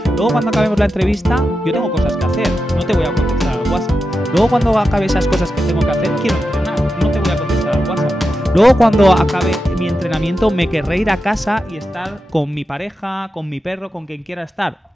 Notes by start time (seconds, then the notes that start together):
0.05 D2 F3 A3 D4 F4 A4 B4, kick, closed hi-hat
0.17 closed hi-hat
0.29 D3 A3, closed hi-hat
0.42 closed hi-hat
0.53 D2 F3, snare, clap, closed hi-hat
0.66 closed hi-hat
0.77 D2, kick, closed hi-hat
0.89 closed hi-hat
1.01 D2 F3, kick, closed hi-hat
1.14 closed hi-hat
1.25 D2 A3 D4 F4 A4, kick, closed hi-hat
1.37 D2, closed hi-hat
1.49 F3
1.73 A3 D4 F4 A4 C5 F5
1.97 F1 C3 F3 A3 C4 F4 A4 D5, kick, closed hi-hat
2.09 closed hi-hat
2.21 F2 A3 C5, closed hi-hat
2.33 closed hi-hat
2.45 F1 F3, snare, clap, closed hi-hat
2.57 closed hi-hat
2.69 F1, closed hi-hat
2.81 closed hi-hat
2.93 F1 F3 B4, kick, closed hi-hat
3.05 closed hi-hat
3.17 F1 A3 C4 F4 A4, kick, closed hi-hat
3.29 F1, closed hi-hat
3.41 F1 F3 A4, snare, clap, closed hi-hat
3.53 closed hi-hat
3.65 F1 A3 C4 F4 A4 F5, open hi-hat
3.77 closed hi-hat
3.89 G1 B2 D3 G3 B3 D4 G4 B4, kick, closed hi-hat
4.01 closed hi-hat
4.13 G2 G3, closed hi-hat
4.25 closed hi-hat
4.37 G1 D3, snare, clap, closed hi-hat
4.49 closed hi-hat
4.61 G1, kick, closed hi-hat
4.73 closed hi-hat
4.85 G1 D3, kick, closed hi-hat
4.97 closed hi-hat
5.09 G1 B3 D4 G4 B4, closed hi-hat
5.21 G1, closed hi-hat
5.33 G1 D3, snare, clap, closed hi-hat
5.45 closed hi-hat
5.57 D2 A2 F3 A3 D4 F4 A4 D5, open hi-hat
5.69 closed hi-hat
5.81 D3 D5, kick, closed hi-hat
5.93 closed hi-hat
6.05 D3 F3 B4, closed hi-hat
6.17 closed hi-hat
6.29 D2 D3 C5, snare, clap, closed hi-hat
6.42 closed hi-hat
6.53 D2 D5, closed hi-hat
6.65 closed hi-hat
6.77 D2 D3, kick, closed hi-hat
6.90 closed hi-hat
7.01 D2 A3 D4 F4 A4, kick, closed hi-hat
7.13 D2, closed hi-hat
7.25 D2 D3, snare, clap, closed hi-hat
7.37 closed hi-hat
7.49 C2 A3 C4 D4 F4 A4 D5, open hi-hat
7.61 closed hi-hat
7.73 D2 D3 A3 D4 F4 A4, kick, closed hi-hat
7.85 closed hi-hat
7.97 D3 F3, closed hi-hat
8.09 closed hi-hat
8.21 D2 D3, snare, clap, closed hi-hat
8.34 closed hi-hat
8.45 D2, kick, closed hi-hat
8.57 closed hi-hat
8.69 D2 D3, kick, closed hi-hat
8.82 closed hi-hat
8.93 D2 A3 D4 F4 A4, kick, closed hi-hat
9.05 D2, closed hi-hat
9.17 D2 D3, clap, closed hi-hat
9.29 clap, closed hi-hat
9.41 E2 A3 D4 F4 G4 D5, clap, open hi-hat
9.53 clap, closed hi-hat
9.65 F1 A2 C3 F3 C4 F4 A4 D5, kick, closed hi-hat
9.77 closed hi-hat
9.89 F2, closed hi-hat
10.02 C5, closed hi-hat
10.13 F1 C4 F4 A4, snare, closed hi-hat
10.26 closed hi-hat
10.37 F1 C5, closed hi-hat
10.49 closed hi-hat
10.61 F1 G4, kick, closed hi-hat
10.73 closed hi-hat
10.85 F1, kick, closed hi-hat
10.97 F1 A4, closed hi-hat
11.09 F1, snare, closed hi-hat
11.21 closed hi-hat
11.33 F1 C5, closed hi-hat
11.45 closed hi-hat
11.57 G1 B2 D3 G3 B3 D4 G4 D5, kick, closed hi-hat
11.69 closed hi-hat
11.81 G2, closed hi-hat
11.93 closed hi-hat
12.05 G1 B3 D4 G4, snare, closed hi-hat
12.18 closed hi-hat
12.29 G1, kick, closed hi-hat
12.41 closed hi-hat
12.53 G1, kick, closed hi-hat
12.65 closed hi-hat
12.77 G1, closed hi-hat
12.89 G1, closed hi-hat
13.01 G1, clap, closed hi-hat
13.13 closed hi-hat
13.25 F1, clap, closed hi-hat
13.37 clap, closed hi-hat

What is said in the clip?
Luego cuando acabemos la entrevista, yo tengo cosas que hacer, no te voy a contestar al WhatsApp. Luego cuando acabe esas cosas que tengo que hacer, quiero entrenar, no te voy a contestar al WhatsApp. Luego cuando acabe mi entrenamiento, me querré ir a casa y estar con mi pareja, con mi perro, con quien quiera estar.